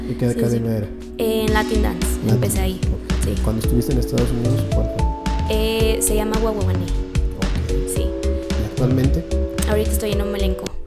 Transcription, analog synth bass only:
1.48 1.60 B1 loud
1.75 1.87 B1 loud
2.02 2.14 B1 loud
2.29 2.41 B2 loud
2.56 2.68 B1 loud
2.83 2.95 B1 loud
3.10 3.22 B1 loud
3.37 3.49 B1 medium
3.64 3.76 A1 loud
3.91 4.03 A1 loud
4.18 4.30 A1 loud
4.45 4.57 A2 loud
4.72 4.84 A1 loud
4.99 5.11 A1 loud
5.26 5.38 A1 loud
5.53 5.65 A1 medium
5.80 5.92 F#1 loud
6.07 6.19 F#1 medium
6.34 6.46 F#1 loud
6.61 6.73 F#2 loud
6.88 7.00 F#1 loud
7.15 7.27 F#1 loud
7.42 7.54 F#1 loud
7.69 7.81 F#1 loud
7.96 8.08 C#2 loud
8.23 8.35 C#2 loud
8.50 8.62 C#2 loud
8.77 8.89 C#3 medium
9.04 9.16 C#2 loud
9.31 9.43 C#2 loud
9.58 9.70 C#2 loud
9.85 9.97 C#2 loud
10.12 10.24 B1 loud
10.39 10.51 B1 loud

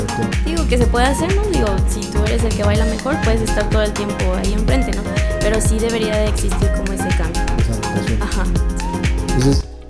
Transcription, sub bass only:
0.57 1.11 A#1 loud
1.54 1.63 A#1 loud
1.67 1.74 G#1 medium
2.15 2.23 C#2 loud
2.64 2.71 F2 medium
3.47 3.56 F1 loud
3.60 3.68 D#1 medium
3.72 3.80 G#1 loud
4.44 4.99 F1 loud
5.41 5.50 F1 loud
5.54 5.61 D#1 medium
5.65 5.74 G#1 loud
6.38 6.92 F1 loud
7.35 7.43 F1 loud
7.48 7.55 D#1 medium
7.59 7.67 G#1 loud
8.32 8.86 F1 loud
9.28 9.37 F1 loud
9.42 9.49 D#1 medium

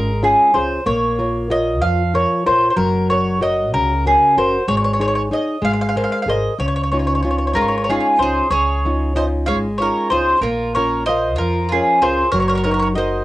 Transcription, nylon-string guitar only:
0.00 0.53 G#3 soft
0.00 0.10 C#4 soft
0.00 0.11 F4 soft
0.00 0.11 G#4 soft
0.23 0.53 C#4 soft
0.23 0.53 F4 soft
0.23 0.54 G#4 soft
0.54 0.79 C#4 soft
0.54 0.80 F4 soft
0.54 0.80 G#4 soft
0.86 1.49 A#3 medium
1.18 1.49 F4 soft
1.18 1.49 A#4 soft
1.18 1.50 C#5 soft
1.50 2.02 F4 soft
1.50 2.02 A#4 soft
1.50 2.02 C#5 soft
1.82 2.44 F3 medium
2.14 2.45 F4 soft
2.14 2.45 A#4 soft
2.14 2.45 C#5 soft
2.46 2.71 F4 soft
2.46 2.71 A#4 soft
2.46 2.71 C#5 soft
2.76 3.39 F#3 medium
3.10 3.40 F#4 soft
3.10 3.40 A#4 soft
3.10 3.41 C#5 soft
3.41 3.92 F#4 soft
3.41 3.92 A#4 soft
3.41 3.93 C#5 soft
3.74 4.35 C#3 soft
4.06 4.56 C#4 soft
4.06 4.36 F#4 soft
4.06 4.37 A#4 soft
4.37 4.62 F#4 soft
4.37 4.62 A#4 soft
4.68 5.30 G#3 medium
5.00 5.30 D#4 soft
5.00 5.31 G#4 soft
5.00 5.31 C#5 soft
5.31 5.56 D#4 soft
5.31 5.57 G#4 soft
5.31 5.57 C#5 soft
5.62 6.25 G#3 medium
5.96 6.27 G#4 soft
5.96 6.28 A#4 soft
5.96 6.28 C5 soft
6.28 6.53 G#4 soft
6.28 6.53 A#4 soft
6.28 6.53 C5 soft
6.60 7.22 C#3 medium
6.93 7.23 C#4 soft
6.93 7.23 D#4 soft
6.93 7.23 F4 soft
7.24 7.76 C#4 soft
7.24 7.76 D#4 soft
7.24 7.76 F4 soft
7.56 8.18 G#3 soft
7.89 8.20 C#4 soft
7.89 8.20 D#4 soft
7.89 8.21 F4 soft
8.21 8.46 C#4 soft
8.21 8.46 D#4 soft
8.21 8.46 F4 soft
8.51 9.14 C#3 medium
8.85 9.15 C#4 soft
8.85 9.15 D#4 soft
8.85 9.15 F4 soft
9.16 9.67 C#4 soft
9.16 9.68 D#4 soft
9.16 9.68 F4 soft
9.48 10.10 G#3 soft
9.80 10.11 C#4 soft
9.80 10.11 D#4 soft
9.80 10.12 F4 soft
10.12 10.37 C#4 soft
10.12 10.37 D#4 soft
10.12 10.37 F4 soft
10.43 11.05 A#3 medium
10.76 11.07 C#4 soft
10.76 11.06 F4 soft
10.76 11.07 A#4 soft
11.08 11.58 F4 soft
11.08 11.59 A#4 soft
11.08 11.59 F5 soft
11.40 12.01 F3 soft
11.72 12.22 C#4 soft
11.72 12.01 F4 soft
11.72 12.01 A#4 soft
12.02 12.27 F4 soft
12.02 12.27 A#4 soft
12.02 12.27 F5 soft
12.34 12.95 F#3 medium
12.65 12.95 D#4 soft
12.65 12.95 F#4 soft
12.65 12.96 A#4 soft
12.96 13.24 D#4 soft
12.96 13.24 F#4 soft
12.96 13.24 A#4 soft

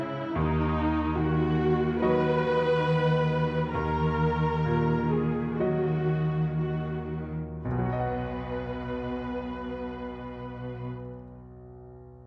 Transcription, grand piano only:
0.00 0.32 C#2 soft
0.00 0.38 G#2 soft
0.00 0.32 G#3 soft
0.00 0.32 E4 soft
0.00 0.32 E5 soft
0.35 3.71 D#2 soft
1.17 2.53 D#3 soft
2.02 3.71 F#3 soft
2.02 3.71 F#4 soft
2.02 3.72 D#5 soft
3.75 7.60 D#2 soft
4.65 6.18 A#2 soft
5.60 7.61 F#3 soft
5.60 7.61 F#4 soft
5.60 7.61 D#5 soft
7.65 10.87 B1 soft
7.71 10.94 B2 soft
7.78 11.01 F#3 soft
7.86 11.08 F#4 soft
7.93 11.15 D#5 soft
8.00 11.22 F#5 soft

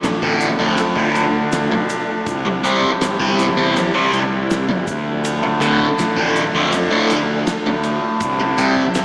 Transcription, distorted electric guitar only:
0.03 muted distorted electric guitar stroke soft
0.22 0.47 D2 medium
0.22 0.47 A2 medium
0.22 0.47 D3 medium
0.59 0.76 D2 medium
0.59 0.77 A2 medium
0.59 0.77 D3 medium
0.78 muted distorted electric guitar stroke soft
0.96 1.21 D2 medium
0.96 1.21 A2 medium
0.96 1.21 D3 medium
1.71 muted distorted electric guitar stroke soft
2.45 muted distorted electric guitar stroke medium
2.63 2.88 C3 medium
2.63 2.88 G3 medium
2.63 2.89 C4 medium
3.02 muted distorted electric guitar stroke soft
3.20 3.44 C3 medium
3.20 3.44 G3 medium
3.20 3.44 C4 medium
3.57 3.75 C3 medium
3.57 3.75 G3 medium
3.57 3.76 C4 medium
3.76 muted distorted electric guitar stroke soft
3.94 4.19 C3 medium
3.94 4.19 G3 medium
3.94 4.18 C4 medium
4.69 muted distorted electric guitar stroke soft
5.43 muted distorted electric guitar stroke soft
5.60 5.85 D2 medium
5.60 5.85 A2 medium
5.60 5.85 D3 medium
5.98 muted distorted electric guitar stroke soft
6.17 6.42 D2 medium
6.17 6.41 A2 medium
6.17 6.41 D3 medium
6.55 6.71 D2 medium
6.55 6.72 A2 medium
6.55 6.72 D3 medium
6.73 muted distorted electric guitar stroke soft
6.90 7.16 D2 medium
6.90 7.15 A2 medium
6.90 7.15 D3 medium
7.66 muted distorted electric guitar stroke soft
8.40 muted distorted electric guitar stroke soft
8.58 8.82 C3 medium
8.58 8.82 G3 medium
8.58 8.83 C4 medium
8.95 muted distorted electric guitar stroke soft

